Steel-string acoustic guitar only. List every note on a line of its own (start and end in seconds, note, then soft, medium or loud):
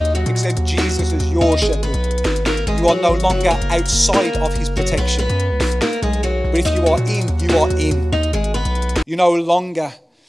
0.00 0.11 D#4 medium
0.00 0.12 D#5 medium
0.15 0.74 F#3 medium
0.15 0.74 F#4 medium
0.78 1.38 F#3 medium
0.78 1.37 F#4 medium
1.41 1.59 D#4 medium
1.41 1.59 D#5 medium
1.62 1.80 G#3 medium
1.62 1.80 G#4 medium
1.83 2.42 B3 medium
1.83 2.42 B4 medium
2.46 2.64 A#3 medium
2.46 2.63 A#4 medium
2.67 2.85 G#3 medium
2.67 2.84 G#4 medium
2.88 3.28 F#3 medium
2.88 3.27 F#4 medium
3.30 3.48 F#3 medium
3.30 3.47 F#4 medium
3.51 4.10 A#3 medium
3.51 4.10 A#4 medium
4.14 4.74 A#3 medium
4.14 4.73 A#4 medium
4.77 4.95 F#3 medium
4.77 4.94 F#4 medium
4.98 5.16 B3 medium
4.98 5.15 B4 medium
5.19 5.78 B3 medium
5.19 5.78 B4 medium
5.82 6.00 A#3 medium
5.82 5.99 A#4 medium
6.02 6.21 G#3 medium
6.02 6.20 G#4 medium
6.23 6.63 F#3 medium
6.23 6.63 F#4 medium
6.65 6.83 D#4 medium
6.65 6.83 D#5 medium
6.86 7.46 F#3 medium
6.86 7.45 F#4 medium
7.49 8.09 F#3 medium
7.49 8.09 F#4 medium
8.12 8.30 D#4 medium
8.12 8.30 D#5 medium
8.33 8.51 G#3 medium
8.33 8.51 G#4 medium
8.54 9.03 B3 medium
8.54 9.03 B4 medium